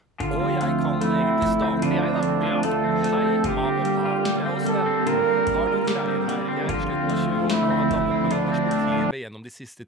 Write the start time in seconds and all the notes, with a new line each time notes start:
0.20 D2 D3 F3 C4 F4, kick, closed hi-hat
0.40 C4
0.61 A3, closed hi-hat
1.01 A3 E4, closed hi-hat
1.22 C4
1.42 A3, kick, closed hi-hat
1.62 C4
1.82 D3 D4 F4, closed hi-hat
2.02 C4
2.23 A3, closed hi-hat
2.43 F4
2.63 A3 A4, closed hi-hat
2.84 C4
3.04 A3, closed hi-hat
3.24 C4
3.44 D3 G3 A#3 F4 G4, kick, closed hi-hat
3.65 C4
3.85 G3, closed hi-hat
4.05 F4
4.25 G3, snare, closed hi-hat
4.45 C4
4.66 G3 A4, closed hi-hat
4.86 C4
5.06 D3 F4 A#4, closed hi-hat
5.26 C4
5.47 G3, kick, closed hi-hat
5.67 F4
5.87 G3, snare, closed hi-hat
6.08 C4
6.28 G3, closed hi-hat
6.48 C4
6.69 D2 D3 F3 C4 F4, kick, closed hi-hat
6.89 C4
7.09 A3, closed hi-hat
7.50 A3 E4, snare, closed hi-hat
7.70 C4
7.91 A3, kick, closed hi-hat
8.11 C4
8.31 D3 D4 F4, closed hi-hat
8.52 C4
8.71 A3, closed hi-hat
8.92 F4